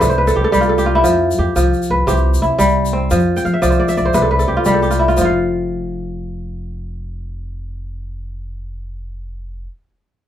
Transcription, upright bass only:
0.02 0.34 C2 loud
0.36 0.44 C2 loud
0.53 1.02 C2 medium
1.04 1.37 F2 medium
1.39 1.47 F2 medium
1.56 1.72 C2 medium
1.90 2.06 C2 medium
2.08 2.40 C2 loud
2.42 2.50 C2 medium
2.59 3.08 C2 medium
3.11 3.43 F2 medium
3.46 3.53 F2 medium
3.63 3.79 C2 medium
3.97 4.13 C2 medium
4.14 4.46 C2 loud
4.49 4.57 C2 medium
4.66 5.15 C2 medium
5.18 9.66 F1 medium

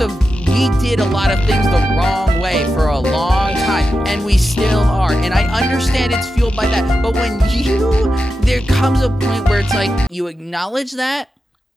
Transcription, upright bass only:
0.21 0.32 C2 medium
0.46 1.09 G2 loud
1.24 2.08 G1 loud
2.27 2.38 D2 medium
2.52 3.15 D2 medium
3.29 4.13 D#2 medium
4.32 4.43 A#1 medium
4.58 5.21 A#1 medium
5.34 6.18 F2 loud
6.37 6.49 C2 medium
6.63 7.26 C2 loud
7.40 8.24 C2 loud
8.43 8.54 G2 medium
8.69 9.32 G2 loud
9.46 10.07 G2 medium

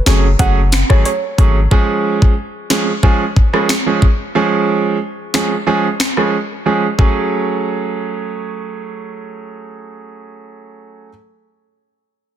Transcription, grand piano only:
0.06 0.25 F#3 medium
0.06 0.26 A3 medium
0.06 0.26 C#4 medium
0.06 0.26 G#4 medium
0.39 0.58 F#3 medium
0.39 0.58 A3 medium
0.39 0.59 C#4 medium
0.39 0.59 G#4 loud
0.90 1.07 F#3 medium
0.90 1.07 A3 medium
0.90 1.07 C#4 medium
0.90 1.07 G#4 medium
1.38 1.57 F#3 medium
1.38 1.57 A3 medium
1.38 1.57 C#4 medium
1.38 1.58 G#4 medium
1.71 2.32 F3 medium
1.71 2.32 G#3 medium
1.71 2.32 C#4 medium
1.71 2.32 G#4 loud
2.70 2.89 F3 medium
2.70 2.89 G#3 medium
2.70 2.89 C#4 medium
2.70 2.89 G#4 medium
3.03 3.22 F3 medium
3.03 3.22 G#3 medium
3.03 3.22 C#4 medium
3.03 3.22 G#4 medium
3.53 3.71 F3 medium
3.53 3.71 G#3 medium
3.53 3.71 C#4 medium
3.53 3.71 G#4 medium
3.86 4.04 F3 medium
3.86 4.04 G#3 medium
3.86 4.04 C#4 medium
3.86 4.04 G#4 medium
4.35 4.96 F3 medium
4.35 4.96 G#3 medium
4.35 4.96 C#4 medium
4.35 4.96 G#4 medium
5.34 5.53 F3 medium
5.34 5.53 G#3 medium
5.34 5.53 C#4 medium
5.34 5.53 G#4 medium
5.67 5.86 F3 medium
5.67 5.86 G#3 medium
5.67 5.86 C#4 medium
5.67 5.86 G#4 loud
6.17 6.34 F3 medium
6.17 6.35 G#3 medium
6.17 6.35 C#4 medium
6.17 6.35 G#4 medium
6.66 6.85 F3 medium
6.66 6.85 G#3 medium
6.66 6.85 C#4 medium
6.66 6.85 G#4 medium
6.98 11.08 F#3 medium
6.98 11.08 A3 medium
6.98 11.09 C#4 medium
6.98 11.09 G#4 medium

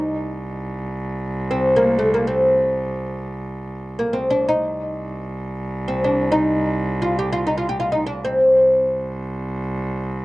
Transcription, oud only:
0.00 0.87 D#4 medium
1.51 1.78 C4 medium
1.76 1.98 A#3 medium
1.99 2.14 A3 medium
2.14 2.27 A#3 medium
2.27 3.18 C4 medium
3.99 4.15 A#3 medium
4.13 4.30 C4 medium
4.30 4.48 D4 medium
4.49 5.29 D#4 medium
5.88 6.04 C4 medium
6.04 6.31 D4 medium
6.32 6.98 D#4 medium
7.02 7.18 F4 medium
7.19 7.32 G4 medium
7.33 7.46 F4 medium
7.47 7.57 D#4 medium
7.58 7.68 F4 medium
7.69 7.79 G4 medium
7.80 7.92 F4 medium
7.92 8.06 D#4 medium
8.06 8.23 D4 medium
8.25 9.37 C4 medium

